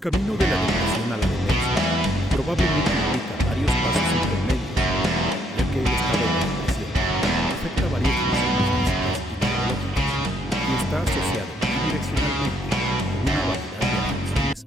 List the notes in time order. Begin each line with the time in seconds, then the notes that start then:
0.13 muted fingered electric bass stroke, muted distorted electric guitar stroke, kick, ride
0.40 F#1 F#2, kick, ride
0.68 E1 E2, snare, ride
0.95 muted distorted electric guitar stroke, muted fingered electric bass stroke, ride
1.22 F#1 F#2, kick, ride
1.49 B1 B2, kick, ride
1.76 E2 E3, snare, ride
2.04 F#1 F#2, ride
2.31 muted fingered electric bass stroke, muted distorted electric guitar stroke, kick, ride
2.59 F#1 F#2, kick, ride
2.86 E1 E2, snare, ride
3.14 muted distorted electric guitar stroke, muted fingered electric bass stroke, ride
3.40 F#1 F#2, kick, ride
3.68 B1 B2, kick, ride
3.83 snare
3.95 E2 E3, snare, ride
4.22 F#1 F#2, ride
4.50 muted fingered electric bass stroke, muted distorted electric guitar stroke, kick, ride
4.77 F#1 F#2, kick, ride
5.04 E1 E2, snare, ride
5.32 muted distorted electric guitar stroke, ride
5.59 F#1 F#2, kick, ride
5.86 B1 B2, kick, ride
6.01 snare
6.13 E2 E3, snare, ride
6.41 F#1 F#2, ride
6.68 muted fingered electric bass stroke, muted distorted electric guitar stroke, kick, ride
6.95 F#1 F#2, kick, ride
7.23 E1 E2, snare, ride
7.50 muted fingered electric bass stroke, muted distorted electric guitar stroke, ride
7.78 F#1 F#2, kick, ride
8.05 B1 B2, kick, ride
8.33 B1 B2, snare
8.60 mid tom
8.73 floor tom
8.87 F#1 F#2, kick, ride
9.15 muted distorted electric guitar stroke, muted fingered electric bass stroke, ride
9.42 B1 B2, snare, ride
9.69 F#1 F#2, ride
9.97 C#2 C#3, kick, ride
10.24 F#1 F#2, ride
10.52 B1 B2, snare, ride
10.80 F#1 F#2, ride
11.07 F#1 F#2, kick, ride
11.34 muted fingered electric bass stroke, muted distorted electric guitar stroke, ride
11.62 B1 B2, snare, ride
11.90 F#1 F#2, ride
12.17 C#2 C#3, kick, ride
12.45 F#1 F#2, ride
12.72 B1 B2, snare, ride
12.99 F#1 F#2, ride
13.27 F#1 F#2, kick, ride
13.54 muted distorted electric guitar stroke, muted fingered electric bass stroke, ride
13.82 B1 B2, snare, ride
14.09 F#1 F#2, ride
14.36 C#2 C#3, kick, ride